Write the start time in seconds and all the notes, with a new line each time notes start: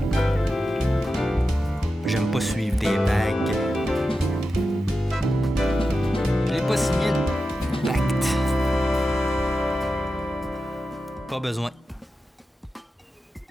Already playing: F1
0.01 D3 G3 C4 E4
0.11 G1 F2 E3 A3 C4 A4 C5 E5 G5, hi-hat pedal, ride
0.16 G3 C4 E4 B4
0.36 F3 C4 E4 A4
0.46 A1 F2 E3 F3 A3 C4 E4 G4, ride
0.80 C2 F2 E3 F3 A3 C4 E4 A4, hi-hat pedal, ride
1.02 E3 A3 C4 G4, ride
1.14 B1 B2 F3 A3 B3 D4 G4 A4 B4 D5 F5, snare, ride
1.37 kick
1.48 D2 B2 F3 A3 D4, hi-hat pedal, ride
1.82 E2 E3 B3 D4 G#4, ride
2.04 E3 G#3 B3 D4
2.16 G#2 E3 B3 D4 G#4, hi-hat pedal, ride
2.50 A2 G3 C4 E4, ride
2.72 kick
2.84 G2 A2 G3 A3 C4 E4 G4 A4 B4 E5, snare, hi-hat pedal, ride
3.07 kick, ride
3.17 F2 A2 E3 G3 A3 C4 E4 G4
3.40 D3 G3 C4 E4
3.51 E2 A2 G3 C4 E4 A4, hi-hat pedal, ride
3.74 E3 A3 C4 G4, ride
3.85 D2 D3 F3 A3 C4 D4 F4 G4 A4 C5 D5, ride
4.09 snare
4.19 F2 D3 G3 A3 C4 E4 F4, hi-hat pedal, ride
4.42 ride
4.53 G2 F3 G3 G#3 B3 F4 G#4, ride
4.87 G1 G3 B3 F4 G#4, hi-hat pedal, ride
5.10 E4 B4 C5 E5, ride
5.21 C2 C3 D3 E3 G3 B3 C4 D4 E4, ride
5.55 A1 C3 E3 G3 B3 D4 E4 B4 C5 D5, hi-hat pedal, ride
5.68 snare
5.79 snare
5.90 G1 C3 E3 B3 D4 G4, ride
6.02 snare
6.13 F3 B3 D4 A4, snare
6.23 B1 C3 E3 F3 B3 D4 A4, hi-hat pedal, ride
6.46 G3 D4 E4 B4, ride
6.58 C2 C3 E3 G3 B3 D4 E4 C5, ride
6.70 snare
6.82 snare
6.91 D2 C3 E3 B3 D4, hi-hat pedal, ride
7.14 D3 G3 C4 E4, ride
7.26 E2 C3 E3 B3 D4 E4 C5 D5 B5, ride
7.49 ride
7.60 D2 C3 E3 B3 D4, hi-hat pedal
7.72 snare
7.83 C3 F3 B3 E4 G4, snare
7.89 C3 G3
7.95 C2 B2 E3 G3 D4 E4 C5 D5 B5, kick, crash
8.01 D4
8.08 E4
8.17 cymbal swell